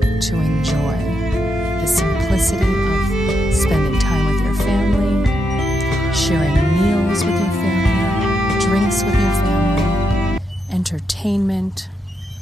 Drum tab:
HH |xxxxxxxx|xxxxxxxx|xxxxxxxx|xxxxxxxx|
SD |--r---r-|--r---r-|--r---r-|--r---r-|
BD |o---o--o|o---o--o|o---o---|o---o--o|